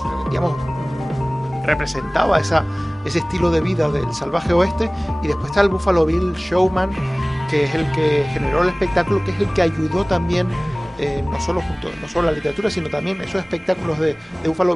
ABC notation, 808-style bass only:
X:1
M:4/4
L:1/16
Q:1/4=143
K:Gm
V:1 name="808-style bass" clef=bass
C,,2 C,8 C,6 | G,,,6 G,,8- G,,2 | E,,2 B,,2 E,3/2 B,,3/2 z3 E,,6 | D,,3 D, z2 D,,8 A,, D,, |
C,,2 C,8 C,6 | G,,,6 G,,8- G,,2 | E,,2 B,,2 E,3/2 B,,3/2 z3 E,,6 |]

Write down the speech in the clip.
digamos, representaba esa, ese estilo de vida del salvaje oeste. Y después está el Buffalo Bill Showman, que es el que generó el espectáculo, que es el que ayudó también. Eh, no solo junto, no solo la literatura, sino también esos espectáculos de, de Buffalo